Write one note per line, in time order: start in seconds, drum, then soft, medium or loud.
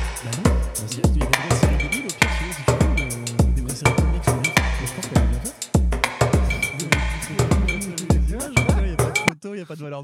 0.04 cabasa soft
0.16 cabasa medium
0.33 cajon slap soft
0.33 closed hi-hat medium
0.33 cabasa soft
0.45 kick loud
0.45 cajon slap medium
0.45 closed hi-hat soft
0.45 cabasa soft
0.63 cabasa soft
0.75 cabasa medium
0.92 closed hi-hat medium
0.92 cabasa soft
1.04 kick loud
1.04 closed hi-hat soft
1.04 cabasa soft
1.21 cajon slap medium
1.21 cabasa soft
1.33 finger snap medium
1.33 cajon slap soft
1.33 cabasa medium
1.51 cajon bass medium
1.51 closed hi-hat medium
1.51 cabasa soft
1.63 kick loud
1.63 cajon slap medium
1.63 closed hi-hat soft
1.63 cabasa soft
1.80 claves medium
1.92 cabasa medium
1.92 claves medium
2.09 closed hi-hat medium
2.09 cabasa soft
2.22 finger snap medium
2.22 kick loud
2.22 closed hi-hat soft
2.22 cabasa soft
2.39 cabasa soft
2.52 cabasa medium
2.68 cajon bass medium
2.68 closed hi-hat medium
2.68 cabasa soft
2.81 kick loud
2.81 cajon slap medium
2.81 closed hi-hat soft
2.81 cabasa soft
2.97 cabasa soft
2.97 claves medium
3.10 cabasa medium
3.27 closed hi-hat medium
3.27 cabasa soft
3.39 kick loud
3.39 closed hi-hat soft
3.39 cabasa soft
3.57 cabasa soft
3.69 cajon slap soft
3.69 cabasa medium
3.85 cajon bass loud
3.85 closed hi-hat medium
3.85 cabasa soft
3.85 claves medium
3.98 kick loud
3.98 closed hi-hat soft
3.98 cabasa soft
4.27 cajon bass loud
4.27 cabasa medium
4.44 closed hi-hat medium
4.44 cabasa soft
4.44 claves medium
4.57 finger snap medium
4.57 kick loud
4.57 closed hi-hat soft
4.57 cabasa soft
4.74 cabasa soft
4.86 cabasa medium
5.03 cajon slap soft
5.03 closed hi-hat medium
5.03 cabasa soft
5.15 kick loud
5.15 cajon slap medium
5.15 closed hi-hat soft
5.15 cabasa soft
5.33 cabasa soft
5.45 cabasa medium
5.62 closed hi-hat medium
5.62 cabasa soft
5.74 kick loud
5.74 closed hi-hat soft
5.74 cabasa soft
5.92 cajon slap medium
5.92 cabasa soft
6.04 finger snap medium
6.04 cajon slap soft
6.04 cabasa medium
6.21 cajon bass medium
6.21 closed hi-hat medium
6.21 cabasa soft
6.33 kick loud
6.33 cajon slap medium
6.33 closed hi-hat soft
6.33 cabasa soft
6.50 claves medium
6.63 cabasa medium
6.63 claves medium
6.80 closed hi-hat medium
6.80 cabasa soft
6.92 finger snap medium
6.92 kick loud
6.92 closed hi-hat soft
6.92 cabasa soft
7.10 cabasa soft
7.22 cabasa medium
7.39 cajon bass medium
7.39 closed hi-hat medium
7.39 cabasa soft
7.51 kick loud
7.51 cajon slap medium
7.51 closed hi-hat soft
7.51 cabasa soft
7.68 cabasa soft
7.68 claves medium
7.81 cabasa medium
7.98 closed hi-hat medium
7.98 cabasa soft
8.10 kick loud
8.10 closed hi-hat soft
8.10 cabasa soft
8.28 cabasa soft
8.40 cajon slap soft
8.40 cabasa medium
8.57 cajon bass medium
8.57 closed hi-hat medium
8.57 cabasa soft
8.57 claves medium
8.69 kick loud
8.69 closed hi-hat soft
8.69 cabasa soft
8.99 cajon bass medium
8.99 cabasa medium
9.16 closed hi-hat medium
9.16 cabasa soft
9.16 claves medium